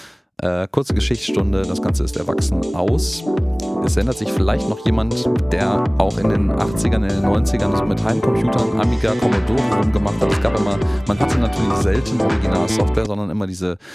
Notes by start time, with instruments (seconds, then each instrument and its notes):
0.89 tine electric piano A3 B3 D4 F#4 A4, string machine A4 D5 B5, kick
1.14 open hi-hat
1.28 tine electric piano A3 B3 D4 F#4 A4
1.39 kick
1.64 tine electric piano A3 B3 D4 F#4 A4, open hi-hat
1.77 tine electric piano A3 B3 D4 F#4 A4
1.88 string machine D4 A4 E5 C6, kick
2.14 open hi-hat
2.27 tine electric piano A3 C4 D4 E4 G4
2.38 kick
2.52 tine electric piano A3 C4 D4 E4 G4
2.63 open hi-hat
2.87 string machine E3 F#5 D6, tine electric piano G3 B3 D4 E4 F#4, kick
3.13 open hi-hat
3.26 tine electric piano G3 B3 D4 E4 F#4
3.37 kick
3.62 tine electric piano G3 B3 D4 E4 F#4, open hi-hat
3.76 tine electric piano G3 B3 D4 E4 F#4
3.87 string machine A4 G5 C6, kick
4.01 open hi-hat
4.12 open hi-hat
4.26 tine electric piano G3 A3 C4 E4 G4
4.37 kick
4.50 tine electric piano G3 A3 C4 E4 G4
4.62 open hi-hat
4.86 fingered electric bass B1, tine electric piano A3 B3 D4 F#4 A4, string machine D5 B5, kick
5.11 fingered electric bass B2, clean electric guitar D4 A4 B4, open hi-hat
5.25 fingered electric bass B2, tine electric piano A3 B3 D4 F#4 A4
5.36 fingered electric bass B1, kick
5.50 clean electric guitar D4 A4 B4
5.60 fingered electric bass B2, tine electric piano A3 B3 D4 F#4 A4, open hi-hat
5.74 fingered electric bass B2, tine electric piano A3 B3 D4 F#4 A4
5.86 fingered electric bass D2, string machine G3 E5 C6, kick
6.10 fingered electric bass A1, open hi-hat
6.24 fingered electric bass A1, tine electric piano A3 C4 D4 E4 G4, clean electric guitar E4 G4 C5
6.35 fingered electric bass D2, kick
6.49 tine electric piano A3 C4 D4 E4 G4, clean electric guitar E4 G4 C5
6.60 fingered electric bass A1, open hi-hat
6.74 fingered electric bass A1, muted clean electric guitar stroke
6.84 tine electric piano G3 B3 D4 E4 F#4, string machine F#5 D6, kick
7.09 fingered electric bass E1, clean electric guitar F#4 G4 D5, open hi-hat
7.23 fingered electric bass E1, tine electric piano G3 B3 D4 E4 F#5
7.34 fingered electric bass E2, muted clean electric guitar stroke, kick
7.48 clean electric guitar F#4 G4 D5
7.59 fingered electric bass E1, tine electric piano G3 B3 D4 E4 F#4, open hi-hat
7.73 fingered electric bass E1, tine electric piano G3 B3 D4 E4 F#4
7.84 fingered electric bass A1, string machine A4 G5 C6
7.98 open hi-hat
8.09 fingered electric bass A2, open hi-hat
8.22 fingered electric bass A2, tine electric piano G3 A3 C4 E4 G4, clean electric guitar G4 A4 C5
8.34 fingered electric bass A1
8.47 tine electric piano G3 A3 C4 E4 G4, clean electric guitar G4 A4 C5
8.58 fingered electric bass A2, open hi-hat
8.72 fingered electric bass A2, muted clean electric guitar stroke
8.83 fingered electric bass B1, tine electric piano A3 B3 D4 F#4 A4, clean electric guitar D4 A4 B4, string machine A4 D5 B5, kick, closed hi-hat, crash, shaker
8.98 shaker
9.08 fingered electric bass B2, open hi-hat
9.22 fingered electric bass B2, tine electric piano A3 B3 D4 F#4 A4, clean electric guitar D4 A4 B4, closed hi-hat, shaker
9.33 fingered electric bass B1, kick, clap, closed hi-hat, shaker
9.47 clean electric guitar D4 A4 B4, closed hi-hat, shaker
9.57 fingered electric bass B2, tine electric piano A3 B3 D4 F#4 A4, open hi-hat
9.71 fingered electric bass B2, tine electric piano A3 B3 D4 F#4 A4, closed hi-hat, high woodblock, shaker
9.82 fingered electric bass D2, string machine G3 E5 C6, kick, closed hi-hat, shaker
9.96 clean electric guitar E4 G4 C5, shaker
10.07 fingered electric bass A1, open hi-hat
10.21 fingered electric bass A1, tine electric piano A3 C4 D4 E4 G4, closed hi-hat, shaker
10.31 fingered electric bass D2, clean electric guitar E4 G4 C5, kick, clap, closed hi-hat, shaker
10.45 tine electric piano A3 C4 D4 E4 G4, closed hi-hat, shaker
10.57 fingered electric bass A1, open hi-hat
10.71 fingered electric bass A1, closed hi-hat, shaker
10.81 fingered electric bass E2, tine electric piano G3 B3 D4 E4 F#4, clean electric guitar F#4 G4 D5, string machine F#5 D6, kick, closed hi-hat, shaker
10.96 shaker
11.06 fingered electric bass E1, open hi-hat
11.20 fingered electric bass E1, tine electric piano G3 B3 D4 E4 F#5, clean electric guitar F#4 G4 D5, closed hi-hat, shaker
11.31 fingered electric bass E2, kick, clap, closed hi-hat, shaker
11.45 clean electric guitar F#4 G4 D5, closed hi-hat, shaker
11.55 fingered electric bass E1, tine electric piano G3 B3 D4 E4 F#4, open hi-hat
11.69 fingered electric bass E1, tine electric piano G3 B3 D4 E4 F#4, closed hi-hat, high woodblock, shaker
11.81 fingered electric bass A1, string machine A4 G5 C6, kick, closed hi-hat, shaker
11.95 clean electric guitar G4 A4 C5, open hi-hat, shaker
12.05 fingered electric bass A2, open hi-hat
12.19 fingered electric bass A2, tine electric piano G3 A3 C4 E4 G4, closed hi-hat, shaker
12.30 fingered electric bass A1, clean electric guitar G4 A4 C5, kick, clap, closed hi-hat, shaker
12.44 tine electric piano G3 A3 C4 E4 G4, closed hi-hat, shaker
12.55 fingered electric bass A2, open hi-hat
12.69 fingered electric bass A2, closed hi-hat, shaker
12.79 fingered electric bass B1, tine electric piano A3 B3 D4 F#4 A4, clean electric guitar D4 A4 B4, string machine D5 B5, kick, closed hi-hat, shaker
12.94 shaker